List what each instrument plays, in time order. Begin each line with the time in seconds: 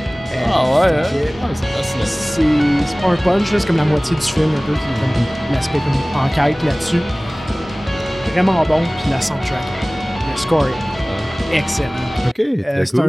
Already playing: overdriven electric guitar G#3 B3 G#4, lead electric guitar E5
0.04 fingered electric bass E1, overdriven electric guitar E2 E3 G#3 B3 E4 G#4, kick
0.24 fingered electric bass E1, overdriven electric guitar B2, closed hi-hat
0.45 fingered electric bass E1, overdriven electric guitar G#3, kick, snare
0.64 fingered electric bass E1, overdriven electric guitar B3, closed hi-hat
0.84 fingered electric bass C#2, overdriven electric guitar G#3, kick
1.03 fingered electric bass E2, overdriven electric guitar G#4, closed hi-hat
1.23 fingered electric bass E1, overdriven electric guitar B3, kick, snare
1.42 overdriven electric guitar G#3, floor tom
1.61 fingered electric bass F#1, overdriven electric guitar F#2 C#3 F#3 A3 C#4 F#4, tonewheel organ C#5 F#5 A5, lead electric guitar C#5, glockenspiel C#6, kick, crash
1.83 fingered electric bass F#1, ride
2.00 fingered electric bass F#1, overdriven electric guitar F#2 C#3 F#3 A3 C#4 F#4, lead electric guitar C#5, kick, snare, ride, tambourine
2.20 overdriven electric guitar F#2 C#3 F#3 A3 C#4 F#4, ride
2.39 fingered electric bass F#1, overdriven electric guitar F#2 C#3 F#3 A3 C#4 F#4, lead electric guitar E5, kick, ride
2.60 fingered electric bass F#1, lead electric guitar F#5, ride
2.79 fingered electric bass F#1, overdriven electric guitar F#2 C#3 F#3 A3 C#4 F#4, kick, snare, ride, tambourine
2.98 overdriven electric guitar F#2 C#3 F#3 A3 C#4 F#4, lead electric guitar D#5, ride
3.18 fingered electric bass F#1, overdriven electric guitar F#2 C#3 F#3 A3 C#4 F#4, lead electric guitar C#5, kick, ride
3.38 fingered electric bass F#1, lead electric guitar A4, ride
3.57 fingered electric bass F#1, overdriven electric guitar F#2 C#3 F#3 A3 C#4 F#4, kick, snare, ride, tambourine
3.75 fingered electric bass F#1, overdriven electric guitar F#2 C#3 F#3 A3 C#4 F#4, ride
3.96 fingered electric bass B1, overdriven electric guitar F#2 C#3 F#3 A3 C#4 F#4, glockenspiel D#6, kick, ride
4.16 fingered electric bass F#1, ride
4.35 fingered electric bass F#1, overdriven electric guitar F#2 C#3 F#3 A3 C#4 F#4, glockenspiel C#6, kick, snare, ride, tambourine
4.55 fingered electric bass F#1, overdriven electric guitar F#2 C#3 F#3 A3 C#4 F#4, ride
4.73 fingered electric bass E1, overdriven electric guitar E2 B2 E3 G3 B3 E4 G4, lead electric guitar E5, tonewheel organ E5 G5, glockenspiel B5, kick, ride
4.96 fingered electric bass E1, ride
5.14 fingered electric bass E1, overdriven electric guitar E2 B2 E3 G3 B3 E4 G4, lead electric guitar E5, kick, snare, ride, tambourine
5.33 overdriven electric guitar E2 B2 E3 G3 B3 E4 G4, ride
5.53 fingered electric bass E1, overdriven electric guitar E2 B2 E3 G3 B3 E4 G4, lead electric guitar G5, kick, ride
5.73 fingered electric bass E1, lead electric guitar A5, ride
5.92 fingered electric bass E1, overdriven electric guitar E2 B2 E3 G3 B3 E4 G4, kick, snare, ride, tambourine
6.12 overdriven electric guitar E2 B2 E3 G3 B3 E4 G4, lead electric guitar F#5, ride
6.31 fingered electric bass E1, overdriven electric guitar E2 B2 E3 G3 B3 E4 G4, lead electric guitar E5, kick, ride
6.51 fingered electric bass E1, ride
6.55 lead electric guitar B4
6.70 fingered electric bass E1, overdriven electric guitar E2 B2 E3 G3 B3 E4 G4, kick, snare, ride, tambourine
6.89 fingered electric bass E1, overdriven electric guitar E2 B2 E3 G3 B3 E4 G4, ride
7.08 fingered electric bass A1, overdriven electric guitar E2 B2 E3 G3 B3 E4 G4, glockenspiel D#6, kick, ride
7.29 fingered electric bass E1, glockenspiel E6, ride
7.48 fingered electric bass E1, overdriven electric guitar E2 B2 E3 G3 B3 E4 G4, kick, snare, ride, tambourine
7.67 fingered electric bass G1, overdriven electric guitar E2 B2 E3 G3 B3 E4 G4, ride
7.85 fingered electric bass F#1, overdriven electric guitar F#2 C#3 F#3 A3 C#4 F#4, tonewheel organ C#5 A5, lead electric guitar C#5, glockenspiel C#6, kick, crash
8.06 fingered electric bass F#1, ride
8.24 fingered electric bass F#1, overdriven electric guitar F#2 C#3 F#3 A3 C#4, lead electric guitar C#5, kick, snare, ride, tambourine
8.28 overdriven electric guitar F#4
8.46 overdriven electric guitar F#2 C#3 F#3 A3 C#4 F#4, ride
8.63 fingered electric bass F#1, overdriven electric guitar F#2 C#3 F#3 A3 C#4, lead electric guitar E5, kick, ride
8.68 overdriven electric guitar F#4
8.83 fingered electric bass F#1, lead electric guitar F#5, ride
9.03 fingered electric bass F#1, overdriven electric guitar F#2 C#3 F#3 A3 C#4 F#4, kick, snare, ride, tambourine
9.22 overdriven electric guitar F#2 C#3 F#3 A3 C#4, lead electric guitar E5, ride
9.26 overdriven electric guitar F#4
9.40 fingered electric bass F#1, overdriven electric guitar F#2 C#3 F#3, lead electric guitar F#5, kick, ride
9.45 overdriven electric guitar A3 C#4 F#4
9.62 fingered electric bass F#1, ride
9.74 lead electric guitar E5 F#5
9.81 fingered electric bass F#1, overdriven electric guitar F#2 C#3 F#3 A3 C#4 F#4, kick, snare, ride, tambourine
10.00 fingered electric bass F#1, overdriven electric guitar F#2 C#3 F#3 A3 C#4 F#4, ride
10.16 overdriven electric guitar F#2, lead electric guitar A5
10.20 fingered electric bass B1, overdriven electric guitar C#3 F#3 A3 C#4 F#4, kick, ride
10.35 lead electric guitar C#6
10.40 fingered electric bass F#1, ride
10.59 fingered electric bass F#1, overdriven electric guitar F#2 C#3 F#3 A3 C#4 F#4, kick, snare, ride, tambourine
10.74 lead electric guitar A5
10.79 fingered electric bass F#1, overdriven electric guitar F#2 C#3 F#3 A3 C#4 F#4, ride
10.92 lead electric guitar E5, snare
10.97 fingered electric bass E1, overdriven electric guitar E2 B2 E3 G3 B3 E4 G4, tonewheel organ E4 G4 G5, glockenspiel C#6, kick, ride
11.17 fingered electric bass E1, ride
11.32 lead electric guitar E5
11.38 fingered electric bass E1, overdriven electric guitar E2 B2 E3 G3 B3 E4 G4, kick, snare, ride, tambourine
11.53 overdriven electric guitar E2, lead electric guitar G5
11.57 overdriven electric guitar B2 E3 G3 B3 E4 G4, ride
11.75 fingered electric bass E1, overdriven electric guitar E2 B2 E3 G3 B3 E4 G4, kick, ride
11.96 fingered electric bass E1, ride
12.14 fingered electric bass E1, overdriven electric guitar E2 B2 E3 G3 B3 E4 G4, lead electric guitar F#5, kick, snare, ride, tambourine